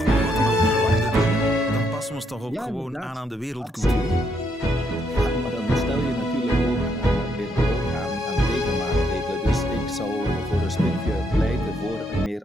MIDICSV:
0, 0, Header, 1, 10, 480
1, 0, Start_track
1, 0, Tempo, 536193
1, 67, Time_signature, 7, 3, 24, 8
1, 10975, End_track
2, 0, Start_track
2, 0, Title_t, "Violin section"
2, 0, Program_c, 0, 48
2, 63, Note_on_c, 0, 81, 121
2, 989, Note_off_c, 0, 81, 0
2, 1032, Note_on_c, 0, 73, 94
2, 1749, Note_off_c, 0, 73, 0
2, 3420, Note_on_c, 0, 78, 73
2, 3869, Note_off_c, 0, 78, 0
2, 3898, Note_on_c, 0, 76, 69
2, 4372, Note_off_c, 0, 76, 0
2, 4382, Note_on_c, 0, 71, 72
2, 5101, Note_off_c, 0, 71, 0
2, 5112, Note_on_c, 0, 71, 79
2, 6049, Note_off_c, 0, 71, 0
2, 6078, Note_on_c, 0, 68, 73
2, 6778, Note_off_c, 0, 68, 0
2, 6786, Note_on_c, 0, 80, 92
2, 8458, Note_on_c, 0, 73, 59
2, 8467, Note_off_c, 0, 80, 0
2, 9168, Note_off_c, 0, 73, 0
2, 9194, Note_on_c, 0, 78, 50
2, 9426, Note_off_c, 0, 78, 0
2, 9426, Note_on_c, 0, 76, 50
2, 10132, Note_off_c, 0, 76, 0
2, 10139, Note_on_c, 0, 75, 60
2, 10975, Note_off_c, 0, 75, 0
2, 10975, End_track
3, 0, Start_track
3, 0, Title_t, "Flute"
3, 0, Program_c, 1, 73
3, 74, Note_on_c, 1, 73, 91
3, 310, Note_off_c, 1, 73, 0
3, 319, Note_on_c, 1, 71, 76
3, 548, Note_off_c, 1, 71, 0
3, 560, Note_on_c, 1, 73, 85
3, 786, Note_on_c, 1, 74, 79
3, 799, Note_off_c, 1, 73, 0
3, 1039, Note_on_c, 1, 76, 86
3, 1052, Note_off_c, 1, 74, 0
3, 1752, Note_off_c, 1, 76, 0
3, 10975, End_track
4, 0, Start_track
4, 0, Title_t, "Violin section"
4, 0, Program_c, 2, 48
4, 73, Note_on_c, 2, 81, 116
4, 994, Note_off_c, 2, 81, 0
4, 1025, Note_on_c, 2, 73, 87
4, 1731, Note_off_c, 2, 73, 0
4, 3437, Note_on_c, 2, 71, 59
4, 3439, Note_on_c, 2, 76, 57
4, 6756, Note_off_c, 2, 71, 0
4, 6757, Note_off_c, 2, 76, 0
4, 6774, Note_on_c, 2, 73, 66
4, 6775, Note_on_c, 2, 80, 62
4, 9926, Note_off_c, 2, 73, 0
4, 10139, Note_on_c, 2, 73, 48
4, 10975, Note_off_c, 2, 73, 0
4, 10975, Note_off_c, 2, 80, 0
4, 10975, End_track
5, 0, Start_track
5, 0, Title_t, "Viola section"
5, 0, Program_c, 3, 48
5, 71, Note_on_c, 3, 52, 90
5, 72, Note_on_c, 3, 49, 95
5, 293, Note_off_c, 3, 49, 0
5, 293, Note_off_c, 3, 52, 0
5, 310, Note_on_c, 3, 57, 65
5, 310, Note_on_c, 3, 61, 73
5, 382, Note_off_c, 3, 57, 0
5, 382, Note_off_c, 3, 61, 0
5, 547, Note_on_c, 3, 52, 59
5, 549, Note_on_c, 3, 57, 66
5, 618, Note_off_c, 3, 52, 0
5, 620, Note_off_c, 3, 57, 0
5, 775, Note_on_c, 3, 61, 64
5, 780, Note_on_c, 3, 57, 62
5, 846, Note_off_c, 3, 61, 0
5, 852, Note_off_c, 3, 57, 0
5, 1023, Note_on_c, 3, 52, 92
5, 1028, Note_on_c, 3, 49, 83
5, 1248, Note_off_c, 3, 52, 0
5, 1251, Note_off_c, 3, 49, 0
5, 1264, Note_on_c, 3, 57, 61
5, 1270, Note_on_c, 3, 61, 69
5, 1336, Note_off_c, 3, 57, 0
5, 1342, Note_off_c, 3, 61, 0
5, 1509, Note_on_c, 3, 52, 58
5, 1515, Note_on_c, 3, 57, 70
5, 1580, Note_off_c, 3, 52, 0
5, 1586, Note_off_c, 3, 57, 0
5, 3429, Note_on_c, 3, 68, 66
5, 3430, Note_on_c, 3, 71, 65
5, 3651, Note_off_c, 3, 68, 0
5, 3651, Note_off_c, 3, 71, 0
5, 3667, Note_on_c, 3, 68, 46
5, 3671, Note_on_c, 3, 71, 39
5, 3738, Note_off_c, 3, 68, 0
5, 3743, Note_off_c, 3, 71, 0
5, 4148, Note_on_c, 3, 68, 61
5, 4150, Note_on_c, 3, 71, 70
5, 4370, Note_off_c, 3, 68, 0
5, 4371, Note_off_c, 3, 71, 0
5, 4384, Note_on_c, 3, 68, 56
5, 4385, Note_on_c, 3, 71, 51
5, 4456, Note_off_c, 3, 68, 0
5, 4457, Note_off_c, 3, 71, 0
5, 4616, Note_on_c, 3, 71, 65
5, 4626, Note_on_c, 3, 68, 71
5, 4844, Note_off_c, 3, 71, 0
5, 4849, Note_off_c, 3, 68, 0
5, 5098, Note_on_c, 3, 71, 75
5, 5104, Note_on_c, 3, 68, 72
5, 5325, Note_off_c, 3, 71, 0
5, 5328, Note_off_c, 3, 68, 0
5, 5344, Note_on_c, 3, 68, 49
5, 5344, Note_on_c, 3, 71, 52
5, 5416, Note_off_c, 3, 68, 0
5, 5416, Note_off_c, 3, 71, 0
5, 5816, Note_on_c, 3, 68, 80
5, 5816, Note_on_c, 3, 71, 73
5, 6043, Note_off_c, 3, 71, 0
5, 6044, Note_off_c, 3, 68, 0
5, 6063, Note_on_c, 3, 68, 52
5, 6064, Note_on_c, 3, 71, 58
5, 6135, Note_off_c, 3, 68, 0
5, 6135, Note_off_c, 3, 71, 0
5, 6300, Note_on_c, 3, 68, 65
5, 6305, Note_on_c, 3, 71, 75
5, 6526, Note_off_c, 3, 68, 0
5, 6529, Note_off_c, 3, 71, 0
5, 6783, Note_on_c, 3, 68, 80
5, 6783, Note_on_c, 3, 71, 72
5, 7007, Note_off_c, 3, 68, 0
5, 7008, Note_off_c, 3, 71, 0
5, 7024, Note_on_c, 3, 68, 51
5, 7024, Note_on_c, 3, 71, 46
5, 7096, Note_off_c, 3, 68, 0
5, 7096, Note_off_c, 3, 71, 0
5, 7506, Note_on_c, 3, 68, 66
5, 7509, Note_on_c, 3, 71, 73
5, 7729, Note_off_c, 3, 68, 0
5, 7731, Note_off_c, 3, 71, 0
5, 7741, Note_on_c, 3, 71, 53
5, 7746, Note_on_c, 3, 68, 50
5, 7812, Note_off_c, 3, 71, 0
5, 7817, Note_off_c, 3, 68, 0
5, 7975, Note_on_c, 3, 68, 59
5, 7976, Note_on_c, 3, 71, 55
5, 8203, Note_off_c, 3, 68, 0
5, 8204, Note_off_c, 3, 71, 0
5, 8472, Note_on_c, 3, 68, 60
5, 8472, Note_on_c, 3, 71, 57
5, 8693, Note_off_c, 3, 68, 0
5, 8693, Note_off_c, 3, 71, 0
5, 8707, Note_on_c, 3, 68, 37
5, 8710, Note_on_c, 3, 71, 36
5, 8778, Note_off_c, 3, 68, 0
5, 8782, Note_off_c, 3, 71, 0
5, 9172, Note_on_c, 3, 71, 55
5, 9176, Note_on_c, 3, 68, 55
5, 9402, Note_off_c, 3, 68, 0
5, 9402, Note_off_c, 3, 71, 0
5, 9412, Note_on_c, 3, 68, 36
5, 9413, Note_on_c, 3, 71, 40
5, 9484, Note_off_c, 3, 68, 0
5, 9485, Note_off_c, 3, 71, 0
5, 9647, Note_on_c, 3, 68, 48
5, 9648, Note_on_c, 3, 71, 52
5, 9880, Note_off_c, 3, 68, 0
5, 9880, Note_off_c, 3, 71, 0
5, 10133, Note_on_c, 3, 69, 50
5, 10141, Note_off_c, 3, 69, 0
5, 10141, Note_on_c, 3, 69, 59
5, 10367, Note_off_c, 3, 69, 0
5, 10381, Note_on_c, 3, 69, 35
5, 10382, Note_off_c, 3, 69, 0
5, 10382, Note_on_c, 3, 69, 34
5, 10454, Note_off_c, 3, 69, 0
5, 10859, Note_on_c, 3, 69, 57
5, 10861, Note_off_c, 3, 69, 0
5, 10861, Note_on_c, 3, 69, 55
5, 10975, Note_off_c, 3, 69, 0
5, 10975, End_track
6, 0, Start_track
6, 0, Title_t, "French horn section"
6, 0, Program_c, 4, 60
6, 53, Note_on_c, 4, 69, 127
6, 984, Note_off_c, 4, 69, 0
6, 1036, Note_on_c, 4, 61, 107
6, 1737, Note_off_c, 4, 61, 0
6, 3448, Note_on_c, 4, 66, 87
6, 3884, Note_off_c, 4, 66, 0
6, 3926, Note_on_c, 4, 64, 86
6, 4391, Note_on_c, 4, 59, 82
6, 4396, Note_off_c, 4, 64, 0
6, 5078, Note_off_c, 4, 59, 0
6, 5088, Note_on_c, 4, 59, 94
6, 6038, Note_off_c, 4, 59, 0
6, 6066, Note_on_c, 4, 56, 83
6, 6781, Note_on_c, 4, 68, 108
6, 6786, Note_off_c, 4, 56, 0
6, 8430, Note_off_c, 4, 68, 0
6, 8454, Note_on_c, 4, 61, 76
6, 9180, Note_off_c, 4, 61, 0
6, 9181, Note_on_c, 4, 66, 65
6, 9407, Note_on_c, 4, 64, 57
6, 9424, Note_off_c, 4, 66, 0
6, 10137, Note_off_c, 4, 64, 0
6, 10143, Note_on_c, 4, 63, 77
6, 10975, Note_off_c, 4, 63, 0
6, 10975, End_track
7, 0, Start_track
7, 0, Title_t, "Timpani"
7, 0, Program_c, 5, 47
7, 10132, Note_on_c, 5, 42, 65
7, 10824, Note_off_c, 5, 42, 0
7, 10975, End_track
8, 0, Start_track
8, 0, Title_t, "Cello section"
8, 0, Program_c, 6, 48
8, 54, Note_on_c, 6, 45, 100
8, 125, Note_off_c, 6, 45, 0
8, 306, Note_on_c, 6, 45, 69
8, 377, Note_off_c, 6, 45, 0
8, 547, Note_on_c, 6, 45, 73
8, 619, Note_off_c, 6, 45, 0
8, 787, Note_on_c, 6, 45, 67
8, 858, Note_off_c, 6, 45, 0
8, 1023, Note_on_c, 6, 45, 96
8, 1095, Note_off_c, 6, 45, 0
8, 1275, Note_on_c, 6, 45, 58
8, 1346, Note_off_c, 6, 45, 0
8, 1511, Note_on_c, 6, 45, 60
8, 1582, Note_off_c, 6, 45, 0
8, 3442, Note_on_c, 6, 40, 62
8, 3514, Note_off_c, 6, 40, 0
8, 3675, Note_on_c, 6, 40, 50
8, 3747, Note_off_c, 6, 40, 0
8, 4156, Note_on_c, 6, 40, 69
8, 4227, Note_off_c, 6, 40, 0
8, 4389, Note_on_c, 6, 40, 48
8, 4460, Note_off_c, 6, 40, 0
8, 4626, Note_on_c, 6, 40, 74
8, 4698, Note_off_c, 6, 40, 0
8, 5107, Note_on_c, 6, 40, 68
8, 5179, Note_off_c, 6, 40, 0
8, 5342, Note_on_c, 6, 40, 55
8, 5413, Note_off_c, 6, 40, 0
8, 5830, Note_on_c, 6, 40, 72
8, 5902, Note_off_c, 6, 40, 0
8, 6078, Note_on_c, 6, 40, 56
8, 6150, Note_off_c, 6, 40, 0
8, 6313, Note_on_c, 6, 40, 78
8, 6385, Note_off_c, 6, 40, 0
8, 6782, Note_on_c, 6, 40, 69
8, 6854, Note_off_c, 6, 40, 0
8, 7034, Note_on_c, 6, 40, 53
8, 7106, Note_off_c, 6, 40, 0
8, 7516, Note_on_c, 6, 40, 64
8, 7588, Note_off_c, 6, 40, 0
8, 7756, Note_on_c, 6, 40, 48
8, 7828, Note_off_c, 6, 40, 0
8, 8003, Note_on_c, 6, 40, 62
8, 8074, Note_off_c, 6, 40, 0
8, 8476, Note_on_c, 6, 40, 53
8, 8547, Note_off_c, 6, 40, 0
8, 8721, Note_on_c, 6, 40, 39
8, 8793, Note_off_c, 6, 40, 0
8, 9194, Note_on_c, 6, 40, 52
8, 9266, Note_off_c, 6, 40, 0
8, 9434, Note_on_c, 6, 40, 39
8, 9505, Note_off_c, 6, 40, 0
8, 9664, Note_on_c, 6, 40, 53
8, 9735, Note_off_c, 6, 40, 0
8, 10156, Note_on_c, 6, 42, 55
8, 10228, Note_off_c, 6, 42, 0
8, 10391, Note_on_c, 6, 42, 43
8, 10463, Note_off_c, 6, 42, 0
8, 10868, Note_on_c, 6, 42, 56
8, 10940, Note_off_c, 6, 42, 0
8, 10975, End_track
9, 0, Start_track
9, 0, Title_t, "Double bass section"
9, 0, Program_c, 7, 48
9, 64, Note_on_c, 7, 33, 96
9, 135, Note_off_c, 7, 33, 0
9, 309, Note_on_c, 7, 33, 67
9, 380, Note_off_c, 7, 33, 0
9, 551, Note_on_c, 7, 33, 69
9, 623, Note_off_c, 7, 33, 0
9, 793, Note_on_c, 7, 33, 64
9, 864, Note_off_c, 7, 33, 0
9, 1034, Note_on_c, 7, 33, 97
9, 1106, Note_off_c, 7, 33, 0
9, 1271, Note_on_c, 7, 33, 60
9, 1343, Note_off_c, 7, 33, 0
9, 1509, Note_on_c, 7, 33, 59
9, 1581, Note_off_c, 7, 33, 0
9, 3434, Note_on_c, 7, 28, 63
9, 3506, Note_off_c, 7, 28, 0
9, 3670, Note_on_c, 7, 28, 49
9, 3742, Note_off_c, 7, 28, 0
9, 4154, Note_on_c, 7, 28, 69
9, 4225, Note_off_c, 7, 28, 0
9, 4398, Note_on_c, 7, 28, 51
9, 4470, Note_off_c, 7, 28, 0
9, 4634, Note_on_c, 7, 28, 70
9, 4705, Note_off_c, 7, 28, 0
9, 5103, Note_on_c, 7, 28, 70
9, 5175, Note_off_c, 7, 28, 0
9, 5338, Note_on_c, 7, 28, 54
9, 5410, Note_off_c, 7, 28, 0
9, 5831, Note_on_c, 7, 28, 77
9, 5903, Note_off_c, 7, 28, 0
9, 6065, Note_on_c, 7, 28, 57
9, 6137, Note_off_c, 7, 28, 0
9, 6303, Note_on_c, 7, 28, 76
9, 6374, Note_off_c, 7, 28, 0
9, 6781, Note_on_c, 7, 28, 73
9, 6852, Note_off_c, 7, 28, 0
9, 7025, Note_on_c, 7, 28, 50
9, 7097, Note_off_c, 7, 28, 0
9, 7502, Note_on_c, 7, 28, 67
9, 7574, Note_off_c, 7, 28, 0
9, 7750, Note_on_c, 7, 28, 48
9, 7821, Note_off_c, 7, 28, 0
9, 7986, Note_on_c, 7, 28, 59
9, 8058, Note_off_c, 7, 28, 0
9, 8467, Note_on_c, 7, 28, 56
9, 8539, Note_off_c, 7, 28, 0
9, 8706, Note_on_c, 7, 28, 42
9, 8777, Note_off_c, 7, 28, 0
9, 9184, Note_on_c, 7, 28, 53
9, 9256, Note_off_c, 7, 28, 0
9, 9421, Note_on_c, 7, 28, 39
9, 9492, Note_off_c, 7, 28, 0
9, 9663, Note_on_c, 7, 28, 50
9, 9734, Note_off_c, 7, 28, 0
9, 10134, Note_on_c, 7, 30, 54
9, 10206, Note_off_c, 7, 30, 0
9, 10373, Note_on_c, 7, 30, 40
9, 10445, Note_off_c, 7, 30, 0
9, 10863, Note_on_c, 7, 30, 53
9, 10935, Note_off_c, 7, 30, 0
9, 10975, End_track
10, 0, Start_track
10, 0, Title_t, "Taiko and cinematic ensemble drums"
10, 66, Note_on_c, 9, 41, 101
10, 156, Note_off_c, 9, 41, 0
10, 544, Note_on_c, 9, 45, 65
10, 634, Note_off_c, 9, 45, 0
10, 791, Note_on_c, 9, 45, 56
10, 880, Note_off_c, 9, 45, 0
10, 1036, Note_on_c, 9, 41, 81
10, 1125, Note_off_c, 9, 41, 0
10, 3433, Note_on_c, 9, 41, 90
10, 3522, Note_off_c, 9, 41, 0
10, 3679, Note_on_c, 9, 45, 47
10, 3768, Note_off_c, 9, 45, 0
10, 4149, Note_on_c, 9, 41, 75
10, 4238, Note_off_c, 9, 41, 0
10, 4625, Note_on_c, 9, 41, 73
10, 4715, Note_off_c, 9, 41, 0
10, 5104, Note_on_c, 9, 41, 92
10, 5194, Note_off_c, 9, 41, 0
10, 5830, Note_on_c, 9, 41, 73
10, 5919, Note_off_c, 9, 41, 0
10, 6303, Note_on_c, 9, 41, 74
10, 6392, Note_off_c, 9, 41, 0
10, 6784, Note_on_c, 9, 41, 87
10, 6873, Note_off_c, 9, 41, 0
10, 7505, Note_on_c, 9, 41, 74
10, 7595, Note_off_c, 9, 41, 0
10, 7990, Note_on_c, 9, 41, 71
10, 8079, Note_off_c, 9, 41, 0
10, 8468, Note_on_c, 9, 41, 86
10, 8557, Note_off_c, 9, 41, 0
10, 9186, Note_on_c, 9, 41, 68
10, 9275, Note_off_c, 9, 41, 0
10, 9427, Note_on_c, 9, 45, 66
10, 9517, Note_off_c, 9, 45, 0
10, 9663, Note_on_c, 9, 48, 71
10, 9753, Note_off_c, 9, 48, 0
10, 9908, Note_on_c, 9, 43, 83
10, 9998, Note_off_c, 9, 43, 0
10, 10149, Note_on_c, 9, 41, 80
10, 10238, Note_off_c, 9, 41, 0
10, 10872, Note_on_c, 9, 41, 68
10, 10962, Note_off_c, 9, 41, 0
10, 10975, End_track
0, 0, End_of_file